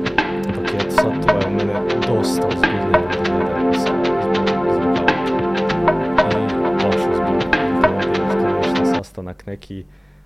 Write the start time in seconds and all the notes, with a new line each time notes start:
Already playing: D1 G3 C4 F4 A4
0.06 kick, cabasa
0.18 cross-stick, cabasa
0.49 kick
0.67 cabasa
0.79 cabasa
0.98 kick, low woodblock
1.11 A1
1.28 cabasa, low woodblock
1.41 D1, kick, cabasa
1.59 cabasa
1.90 cabasa
2.02 cabasa
2.33 D1
2.51 kick, cabasa
2.64 cross-stick, cabasa
2.94 kick, low woodblock
3.12 cabasa
3.25 cabasa
3.73 cabasa
3.86 cabasa
4.04 cabasa
4.35 cabasa
4.47 cabasa
4.78 D1
4.96 kick, cabasa
5.08 cross-stick, cabasa
5.26 cabasa
5.39 kick
5.57 cabasa
5.69 A1, cabasa
5.88 kick, low woodblock
6.00 D1
6.18 cabasa, low woodblock
6.31 D1, kick, cabasa
6.49 cabasa
6.79 cabasa
6.92 cabasa
7.22 D1
7.41 kick, cabasa
7.53 cross-stick, cabasa
7.84 kick, low woodblock
8.02 cabasa
8.14 cabasa
8.63 cabasa
8.75 cabasa
8.94 cabasa